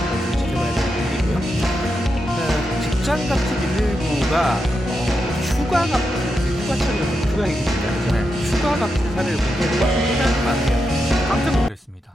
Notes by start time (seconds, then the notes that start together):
Already playing: F#3 D#4 F4
0.12 F2 A#3, open hi-hat
0.33 F2 C#4, kick, closed hi-hat
0.45 D#4
0.55 D#2 F4, open hi-hat
0.77 F#2 C#4, kick, snare, closed hi-hat
0.88 D#4
0.98 C#2 A#3, open hi-hat
1.19 F#3, kick, closed hi-hat
1.41 D#4, open hi-hat
1.52 D#2
1.63 F4, kick, snare, closed hi-hat
1.84 F#2 A#3, open hi-hat
2.06 C#4, kick, closed hi-hat
2.17 D#4
2.27 A#2 F4, open hi-hat
2.49 D#4, kick, snare, closed hi-hat
2.71 A#1 A#3, open hi-hat
2.92 B1 F#3, kick, closed hi-hat
3.14 B3, open hi-hat
3.25 B1
3.35 D#4, kick, snare, closed hi-hat
3.57 C#2 F#3, open hi-hat
3.78 B3, kick, closed hi-hat
4.00 B1 D#4, open hi-hat
4.21 D#2 B3, kick, snare, closed hi-hat
4.43 A#1 F#3, open hi-hat
4.65 B1 F#3, kick, closed hi-hat
4.86 B3, open hi-hat
4.97 B1
5.07 C#4, kick, snare, closed hi-hat
5.18 D#4
5.29 D#2 F#3, open hi-hat
5.51 B3, kick, closed hi-hat
5.72 F#2 C#4, open hi-hat
5.83 D#4
5.94 B3, kick, snare, closed hi-hat
6.15 B1 F#3, open hi-hat
6.36 C#2 F3, kick, closed hi-hat
6.58 G#3, open hi-hat
6.70 C#2
6.80 C#4, kick, snare, closed hi-hat
6.91 D#4
7.02 D#2 F3, open hi-hat
7.23 D#2 G#3, kick, closed hi-hat
7.45 C#2 D#4, open hi-hat
7.67 F2 G#3, kick, snare, closed hi-hat
7.87 B1 F3, open hi-hat
8.09 C#2 F3, kick, closed hi-hat
8.31 G#3, open hi-hat
8.42 C#2
8.52 D#4, kick, snare, closed hi-hat
8.73 F2 F3, open hi-hat
8.94 G#3, kick, closed hi-hat
9.16 G#2 C#4, open hi-hat
9.27 D#4
9.38 G#3, kick, snare
9.60 C#2 F3, snare
9.71 snare
9.80 D#2 A#3 F#4 C#5 D#5, kick, crash
10.03 B3, open hi-hat
10.14 C#2 C#4
10.25 A#3, kick, snare, closed hi-hat
10.46 C#4, open hi-hat
10.68 A#3, kick, closed hi-hat
10.88 D#2 C#4, open hi-hat
11.10 F#4, kick, snare, closed hi-hat
11.32 C#2 C#4, open hi-hat
11.54 D#2 A#3 F#4, kick, closed hi-hat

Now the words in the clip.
그건 좀 지켜봐야 될 일이고요. 네. 자, 직장 갑질 119가 어, 휴가 갑질, 휴가철이라서 또 휴가 얘기입니다. 그죠? 네. 휴가 갑질 사례를 공개했는데 좀 황당한 게 많네요. 깜짝 놀랐습니다.